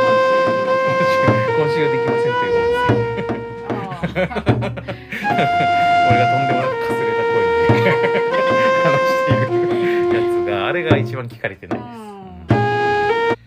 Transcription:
0.00 0.67 C5 loud
0.07 frame drum soft
0.47 frame drum medium
0.67 1.49 C5 loud
0.87 frame drum soft
1.28 frame drum medium
1.48 2.27 A#4 medium
1.69 frame drum soft
2.08 frame drum medium
2.27 2.49 B4 medium
2.49 2.72 A#4 medium
2.72 2.93 B4 medium
2.89 frame drum medium
2.93 3.71 A#4 medium
3.29 frame drum medium
3.50 frame drum soft
3.70 frame drum medium
4.09 frame drum soft
4.48 frame drum medium
4.90 frame drum soft
5.23 5.33 G#5 medium
5.30 6.64 F5 loud
5.30 frame drum medium
6.10 frame drum medium
6.50 frame drum medium
6.63 6.73 C5 medium
6.70 8.31 A#4 medium
6.70 frame drum soft
6.90 frame drum medium
7.30 frame drum soft
7.69 frame drum medium
8.32 9.47 C5 loud
8.50 frame drum medium
9.30 frame drum medium
9.52 11.05 F4 medium
9.71 frame drum medium
10.11 frame drum medium
10.52 frame drum soft
10.91 frame drum medium
11.31 frame drum soft
11.71 frame drum medium
12.50 13.11 G#4 medium
12.50 frame drum medium
12.91 frame drum soft
13.09 13.35 A#4 medium
13.30 frame drum medium

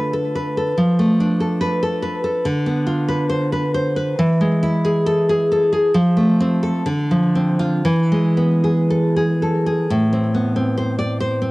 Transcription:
0.00 0.73 D3 medium
0.00 0.56 A3 medium
0.00 0.78 F4 medium
0.00 0.12 A4 medium
0.00 0.13 B4 medium
0.13 0.56 A4 medium
0.35 0.78 B4 medium
0.57 0.78 A4 medium
0.78 2.43 F3 medium
0.99 2.25 A3 medium
1.20 2.47 D4 medium
1.40 1.81 A4 medium
1.61 1.82 B4 medium
1.83 2.23 A4 medium
2.02 2.46 B4 medium
2.24 2.46 A4 medium
2.45 4.14 D3 medium
2.66 3.96 B3 medium
2.87 4.18 F4 medium
3.08 3.29 B4 medium
3.30 3.52 C5 medium
3.52 3.74 B4 medium
3.74 4.19 C5 medium
3.96 4.19 B4 medium
4.19 5.91 E3 loud
4.41 5.73 G#3 medium
4.63 5.95 E4 medium
4.85 5.28 G#4 medium
5.06 5.28 A4 medium
5.29 5.71 G#4 medium
5.52 5.95 A4 medium
5.73 5.95 G#4 medium
5.94 6.83 F3 loud
6.17 6.85 A3 medium
6.40 6.87 C4 medium
6.63 6.86 A4 medium
6.86 7.82 D3 medium
7.11 7.84 F3 medium
7.35 7.86 C4 medium
7.59 7.85 F4 loud
7.85 9.86 E3 loud
8.12 9.67 G#3 medium
8.37 9.90 B3 medium
8.64 9.15 G#4 medium
8.91 9.16 A4 medium
9.17 9.65 G#4 medium
9.42 9.90 A4 medium
9.66 9.90 G#4 medium
9.90 11.50 A2 medium
10.13 10.55 C4 medium
10.35 11.50 B3 medium
10.56 11.40 C4 medium
10.78 10.98 C5 medium
10.99 11.20 D5 medium
11.20 11.50 C5 medium
11.42 11.50 C4 medium

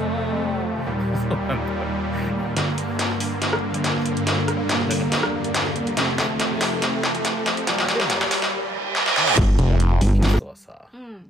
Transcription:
0.00 0.85 F2 medium
0.00 0.85 C3 medium
0.00 0.85 A3 medium
0.86 2.55 D#2 medium
0.86 2.55 A#2 medium
0.86 2.55 G3 medium
2.57 5.94 G2 medium
2.57 5.94 D3 medium
2.57 5.94 A#3 medium
2.57 snare soft
2.57 closed hi-hat medium
2.57 riser medium
2.78 closed hi-hat medium
2.99 snare soft
2.99 closed hi-hat medium
3.20 open hi-hat medium
3.42 snare soft
3.42 closed hi-hat medium
3.53 cross-stick medium
3.74 closed hi-hat medium
3.84 snare medium
3.84 closed hi-hat medium
4.06 closed hi-hat medium
4.17 closed hi-hat medium
4.27 snare medium
4.27 closed hi-hat medium
4.48 cross-stick medium
4.48 closed hi-hat medium
4.69 snare medium
4.69 closed hi-hat medium
4.91 open hi-hat medium
5.12 snare medium
5.12 closed hi-hat medium
5.23 cross-stick medium
5.44 closed hi-hat medium
5.54 snare medium
5.54 closed hi-hat medium
5.76 closed hi-hat medium
5.87 closed hi-hat medium
5.97 7.66 F2 medium
5.97 7.66 C3 medium
5.97 7.66 A3 medium
5.97 snare medium
5.97 closed hi-hat medium
6.18 snare medium
6.18 closed hi-hat medium
6.40 snare medium
6.40 closed hi-hat medium
6.61 snare medium
6.61 open hi-hat medium
6.82 snare medium
6.82 closed hi-hat medium
7.03 snare medium
7.15 closed hi-hat medium
7.25 snare medium
7.25 closed hi-hat medium
7.46 snare medium
7.46 closed hi-hat medium
7.57 closed hi-hat medium
7.67 9.36 D#2 medium
7.67 9.36 A#2 medium
7.67 9.36 G3 medium
7.67 snare medium
7.67 closed hi-hat medium
7.79 snare medium
7.89 snare medium
7.89 closed hi-hat medium
8.00 snare medium
8.10 snare loud
8.10 closed hi-hat medium
8.21 snare medium
8.31 snare loud
8.31 open hi-hat medium
8.42 snare medium
8.52 reverse cymbal medium
8.95 snare medium
9.06 snare medium
9.16 snare medium
9.27 snare medium
9.37 9.57 G1 loud
9.37 kick loud
9.37 closed hi-hat medium
9.37 crash loud
9.59 10.00 F1 loud
9.59 closed hi-hat medium
9.80 closed hi-hat medium
10.01 10.39 G1 loud
10.01 open hi-hat loud
10.23 snare loud
10.23 closed hi-hat medium
10.34 cross-stick medium

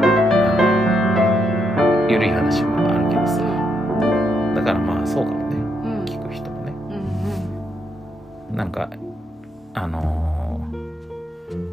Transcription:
0.03 0.58 A2 medium
0.03 0.60 F#4 soft
0.03 0.16 C5 medium
0.16 0.31 E5 medium
0.31 0.85 F#3 soft
0.31 0.57 D5 medium
0.59 1.14 A2 soft
0.59 1.43 F#4 soft
0.59 1.12 C5 medium
0.86 1.73 F#3 soft
1.16 1.75 A2 soft
1.16 1.73 C5 soft
1.16 1.73 E5 medium
1.77 3.88 D2 soft
1.77 3.56 F4 soft
1.77 3.55 A4 soft
1.77 2.76 D5 medium
2.09 3.54 A2 soft
2.41 3.96 D3 soft
2.77 3.98 F3 soft
2.77 3.14 D5 soft
3.15 3.98 A3 soft
3.15 3.55 F5 soft
3.58 3.98 A5 soft
3.89 8.31 D2 soft
3.94 8.36 A2 soft
3.98 8.40 D3 soft
3.98 8.44 D5 soft
4.03 8.45 A3 soft
4.07 8.49 F4 soft
4.12 8.54 C5 soft

